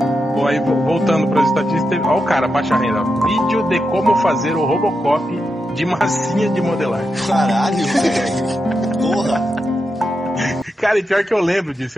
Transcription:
0, 0, Header, 1, 3, 480
1, 0, Start_track
1, 0, Key_signature, -1, "major"
1, 0, Tempo, 674916
1, 2, Time_signature, 3, 2, 24, 8
1, 2882, Tempo, 652884
1, 5282, Tempo, 674157
1, 7634, End_track
2, 0, Start_track
2, 0, Title_t, "Music box"
2, 0, Program_c, 0, 10
2, 5, Note_on_c, 0, 77, 75
2, 689, Note_off_c, 0, 77, 0
2, 975, Note_on_c, 0, 82, 66
2, 1309, Note_off_c, 0, 82, 0
2, 1454, Note_on_c, 0, 81, 70
2, 1933, Note_on_c, 0, 84, 81
2, 1945, Note_off_c, 0, 81, 0
2, 2264, Note_off_c, 0, 84, 0
2, 2286, Note_on_c, 0, 84, 78
2, 2405, Note_on_c, 0, 81, 64
2, 2409, Note_off_c, 0, 84, 0
2, 2851, Note_off_c, 0, 81, 0
2, 2889, Note_on_c, 0, 82, 69
2, 4056, Note_off_c, 0, 82, 0
2, 4321, Note_on_c, 0, 81, 87
2, 5010, Note_off_c, 0, 81, 0
2, 5281, Note_on_c, 0, 79, 82
2, 5750, Note_on_c, 0, 77, 73
2, 5767, Note_off_c, 0, 79, 0
2, 6439, Note_off_c, 0, 77, 0
2, 6710, Note_on_c, 0, 77, 72
2, 7051, Note_off_c, 0, 77, 0
2, 7202, Note_on_c, 0, 81, 87
2, 7634, Note_off_c, 0, 81, 0
2, 7634, End_track
3, 0, Start_track
3, 0, Title_t, "Harp"
3, 0, Program_c, 1, 46
3, 0, Note_on_c, 1, 58, 50
3, 0, Note_on_c, 1, 62, 45
3, 3, Note_on_c, 1, 48, 58
3, 240, Note_on_c, 1, 57, 42
3, 283, Note_off_c, 1, 58, 0
3, 464, Note_off_c, 1, 48, 0
3, 473, Note_on_c, 1, 48, 58
3, 713, Note_on_c, 1, 55, 46
3, 960, Note_on_c, 1, 60, 43
3, 1207, Note_on_c, 1, 64, 43
3, 1445, Note_on_c, 1, 41, 60
3, 1483, Note_off_c, 1, 48, 0
3, 1483, Note_off_c, 1, 55, 0
3, 1487, Note_off_c, 1, 64, 0
3, 1687, Note_on_c, 1, 48, 42
3, 1756, Note_off_c, 1, 62, 0
3, 1924, Note_off_c, 1, 57, 0
3, 1927, Note_on_c, 1, 57, 49
3, 2168, Note_off_c, 1, 60, 0
3, 2171, Note_on_c, 1, 60, 48
3, 2403, Note_off_c, 1, 48, 0
3, 2411, Note_on_c, 1, 48, 46
3, 2650, Note_off_c, 1, 60, 0
3, 2653, Note_on_c, 1, 60, 45
3, 2885, Note_on_c, 1, 46, 61
3, 2917, Note_off_c, 1, 41, 0
3, 2917, Note_off_c, 1, 48, 0
3, 2929, Note_off_c, 1, 57, 0
3, 3127, Note_on_c, 1, 53, 42
3, 3366, Note_on_c, 1, 62, 50
3, 3609, Note_on_c, 1, 65, 47
3, 3838, Note_off_c, 1, 53, 0
3, 3847, Note_on_c, 1, 53, 47
3, 4082, Note_off_c, 1, 65, 0
3, 4085, Note_on_c, 1, 65, 46
3, 4322, Note_on_c, 1, 48, 61
3, 4355, Note_off_c, 1, 46, 0
3, 4355, Note_off_c, 1, 53, 0
3, 4552, Note_on_c, 1, 55, 44
3, 4797, Note_on_c, 1, 64, 49
3, 4841, Note_off_c, 1, 65, 0
3, 4851, Note_off_c, 1, 60, 0
3, 5039, Note_on_c, 1, 67, 46
3, 5269, Note_off_c, 1, 55, 0
3, 5278, Note_on_c, 1, 55, 45
3, 5420, Note_off_c, 1, 62, 0
3, 5516, Note_off_c, 1, 67, 0
3, 5519, Note_on_c, 1, 67, 46
3, 5757, Note_on_c, 1, 41, 57
3, 5789, Note_off_c, 1, 48, 0
3, 5789, Note_off_c, 1, 55, 0
3, 5800, Note_off_c, 1, 64, 0
3, 5990, Note_on_c, 1, 48, 42
3, 6231, Note_on_c, 1, 57, 50
3, 6473, Note_on_c, 1, 60, 47
3, 6708, Note_off_c, 1, 48, 0
3, 6717, Note_on_c, 1, 48, 40
3, 6957, Note_off_c, 1, 60, 0
3, 6960, Note_on_c, 1, 60, 42
3, 7191, Note_off_c, 1, 41, 0
3, 7195, Note_off_c, 1, 67, 0
3, 7200, Note_on_c, 1, 41, 59
3, 7234, Note_off_c, 1, 48, 0
3, 7440, Note_on_c, 1, 48, 45
3, 7634, Note_off_c, 1, 41, 0
3, 7634, Note_off_c, 1, 48, 0
3, 7634, Note_off_c, 1, 57, 0
3, 7634, Note_off_c, 1, 60, 0
3, 7634, End_track
0, 0, End_of_file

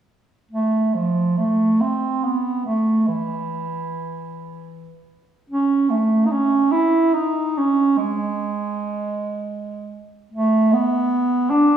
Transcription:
0, 0, Header, 1, 2, 480
1, 0, Start_track
1, 0, Tempo, 870827
1, 277, Time_signature, 3, 2, 24, 8
1, 1231, Tempo, 820793
1, 4591, Tempo, 783290
1, 6911, End_track
2, 0, Start_track
2, 0, Title_t, "Bass clarinet"
2, 0, Program_c, 0, 71
2, 283, Note_on_c, 0, 57, 50
2, 521, Note_on_c, 0, 53, 46
2, 529, Note_off_c, 0, 57, 0
2, 758, Note_on_c, 0, 57, 53
2, 766, Note_off_c, 0, 53, 0
2, 997, Note_on_c, 0, 60, 50
2, 1005, Note_off_c, 0, 57, 0
2, 1235, Note_on_c, 0, 59, 46
2, 1244, Note_off_c, 0, 60, 0
2, 1475, Note_off_c, 0, 59, 0
2, 1478, Note_on_c, 0, 57, 51
2, 1723, Note_on_c, 0, 52, 49
2, 1732, Note_off_c, 0, 57, 0
2, 2907, Note_off_c, 0, 52, 0
2, 3141, Note_on_c, 0, 61, 59
2, 3374, Note_on_c, 0, 57, 52
2, 3383, Note_off_c, 0, 61, 0
2, 3584, Note_on_c, 0, 63, 44
2, 3592, Note_off_c, 0, 57, 0
2, 3619, Note_on_c, 0, 61, 61
2, 3627, Note_off_c, 0, 63, 0
2, 3854, Note_on_c, 0, 64, 64
2, 3863, Note_off_c, 0, 61, 0
2, 4100, Note_on_c, 0, 63, 57
2, 4109, Note_off_c, 0, 64, 0
2, 4357, Note_on_c, 0, 61, 69
2, 4366, Note_off_c, 0, 63, 0
2, 4589, Note_on_c, 0, 56, 60
2, 4598, Note_off_c, 0, 61, 0
2, 5799, Note_off_c, 0, 56, 0
2, 6029, Note_on_c, 0, 57, 67
2, 6276, Note_on_c, 0, 59, 72
2, 6285, Note_off_c, 0, 57, 0
2, 6751, Note_on_c, 0, 62, 80
2, 6760, Note_off_c, 0, 59, 0
2, 6911, Note_off_c, 0, 62, 0
2, 6911, End_track
0, 0, End_of_file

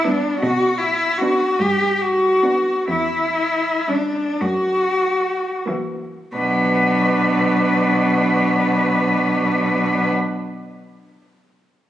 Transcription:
0, 0, Header, 1, 5, 480
1, 0, Start_track
1, 0, Key_signature, 2, "minor"
1, 0, Tempo, 783290
1, 259, Time_signature, 6, 3, 24, 8
1, 1231, Tempo, 881057
1, 1711, Tempo, 988468
1, 2191, Tempo, 1134216
1, 2671, Tempo, 1348315
1, 3631, Tempo, 1276596
1, 5206, End_track
2, 0, Start_track
2, 0, Title_t, "Cello"
2, 0, Program_c, 0, 42
2, 26, Note_on_c, 0, 62, 49
2, 243, Note_off_c, 0, 62, 0
2, 247, Note_on_c, 0, 66, 56
2, 479, Note_on_c, 0, 64, 50
2, 488, Note_off_c, 0, 66, 0
2, 722, Note_on_c, 0, 66, 50
2, 731, Note_off_c, 0, 64, 0
2, 982, Note_on_c, 0, 67, 50
2, 992, Note_off_c, 0, 66, 0
2, 1229, Note_on_c, 0, 66, 51
2, 1237, Note_off_c, 0, 67, 0
2, 1710, Note_off_c, 0, 66, 0
2, 1717, Note_on_c, 0, 64, 48
2, 2197, Note_on_c, 0, 62, 39
2, 2203, Note_off_c, 0, 64, 0
2, 2418, Note_on_c, 0, 66, 38
2, 2424, Note_off_c, 0, 62, 0
2, 2906, Note_off_c, 0, 66, 0
2, 3154, Note_on_c, 0, 71, 31
2, 4526, Note_off_c, 0, 71, 0
2, 5206, End_track
3, 0, Start_track
3, 0, Title_t, "Cello"
3, 0, Program_c, 1, 42
3, 26, Note_on_c, 1, 59, 39
3, 198, Note_off_c, 1, 59, 0
3, 745, Note_on_c, 1, 62, 35
3, 922, Note_off_c, 1, 62, 0
3, 1463, Note_on_c, 1, 62, 36
3, 1646, Note_off_c, 1, 62, 0
3, 2192, Note_on_c, 1, 61, 31
3, 2361, Note_off_c, 1, 61, 0
3, 2901, Note_on_c, 1, 58, 25
3, 3088, Note_off_c, 1, 58, 0
3, 3152, Note_on_c, 1, 62, 25
3, 4524, Note_off_c, 1, 62, 0
3, 5206, End_track
4, 0, Start_track
4, 0, Title_t, "Cello"
4, 0, Program_c, 2, 42
4, 36, Note_on_c, 2, 55, 34
4, 204, Note_off_c, 2, 55, 0
4, 745, Note_on_c, 2, 59, 36
4, 922, Note_off_c, 2, 59, 0
4, 1461, Note_on_c, 2, 59, 34
4, 1645, Note_off_c, 2, 59, 0
4, 2191, Note_on_c, 2, 55, 28
4, 2361, Note_off_c, 2, 55, 0
4, 2907, Note_on_c, 2, 52, 26
4, 3091, Note_off_c, 2, 52, 0
4, 3151, Note_on_c, 2, 54, 27
4, 4522, Note_off_c, 2, 54, 0
4, 5206, End_track
5, 0, Start_track
5, 0, Title_t, "Cello"
5, 0, Program_c, 3, 42
5, 0, Note_on_c, 3, 47, 44
5, 130, Note_off_c, 3, 47, 0
5, 262, Note_on_c, 3, 47, 47
5, 847, Note_off_c, 3, 47, 0
5, 978, Note_on_c, 3, 43, 44
5, 1575, Note_off_c, 3, 43, 0
5, 1705, Note_on_c, 3, 40, 42
5, 2296, Note_off_c, 3, 40, 0
5, 2417, Note_on_c, 3, 42, 33
5, 3029, Note_off_c, 3, 42, 0
5, 3151, Note_on_c, 3, 47, 27
5, 4523, Note_off_c, 3, 47, 0
5, 5206, End_track
0, 0, End_of_file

